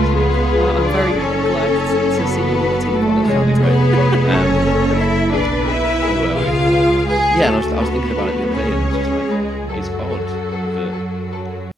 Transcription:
Already playing: double bass section C#2, cello section A3, violin section F4 A4, viola section B4
0.15 cello section B3, viola section G#4, violin section B4
0.83 cello section D4, violin section D5
1.17 double bass section F#1, cello section C#4, viola section A4, violin section A4 C#5
2.22 cello section B3, viola section F#4, violin section B4
2.93 cello section A3, violin section A4
3.26 double bass section F1, cello section G#3, violin section G#4 C#5, viola section G#4
3.62 cello section B3, violin section B4 C#5
3.97 violin section C#5
4.31 double bass section F#1, cello section C#4, viola section A4, violin section A4 C#5
4.66 violin section A4
4.99 cello section E4, violin section A4 E5
5.32 double bass section B1, cello section D4, violin section G#4 D5, viola section B4
5.66 cello section E4, violin section G#4 E5
6.02 violin section G#4
6.36 double bass section C#2, cello section F4, viola section G#4, violin section B4 F5
6.72 violin section B4
7.08 cello section G#4, violin section B4 G#5
7.43 double bass section D2, cello section A3, viola section F#4, violin section A4
7.78 cello section B3, violin section A4 B4
8.18 violin section A4
8.53 double bass section C#2, cello section C#4, viola section G#4, violin section B4 C#5
8.92 violin section B4
9.30 cello section G#3, violin section G#4 B4
9.69 double bass section F#2, cello section F#3, violin section F#4 A4, viola section A4
10.10 violin section A4
10.52 violin section A4
10.92 double bass section F#2, violin section A4
11.32 violin section A4

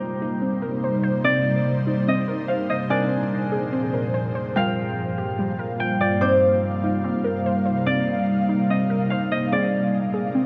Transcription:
Already playing: ambient pad C3 G3 A#3 D#4 C5, synth pluck C4, felt piano D#4 C5 A#5 D6, harp C5
0.22 synth pluck D#4
0.42 synth pluck C4
0.62 synth pluck A#4
0.84 synth pluck C5
1.04 synth pluck C5
1.24 synth pluck C4, harp D5
1.87 synth pluck D#4
2.08 synth pluck C4, harp D#5
2.28 synth pluck A#4
2.48 synth pluck C5, harp F5
2.70 synth pluck C5, harp D#5
2.90 ambient pad A#2 F3 C4 G#4, synth pluck C4, felt piano D4 A#4 G#5, harp D5
3.52 synth pluck G#4
3.73 synth pluck C4
3.94 synth pluck A#4
4.14 synth pluck C5
4.35 synth pluck C5
4.56 ambient pad G2 G3 A#3 F4 F5, synth pluck G3, felt piano F4 A#4 G5, harp F5
5.18 synth pluck G4
5.39 synth pluck G3
5.59 synth pluck A#4
5.80 harp G5, synth pluck G5
6.01 harp D5, synth pluck G5
6.21 ambient pad C3 D#4, felt piano C4 D#4 D6, synth pluck C4, harp C5
6.84 synth pluck D#4
7.04 synth pluck C4
7.24 synth pluck A#4
7.46 synth pluck C5
7.66 synth pluck C5
7.86 synth pluck C4, harp D5
8.49 synth pluck D#4
8.70 synth pluck C4, harp D#5
8.90 synth pluck A#4
9.10 synth pluck C5, harp F5
9.32 synth pluck C5, harp D#5
9.52 ambient pad A#2 G#3 C4 D4 A#4, synth pluck C4, felt piano G#4, harp D5
10.14 synth pluck G#4
10.35 synth pluck C4

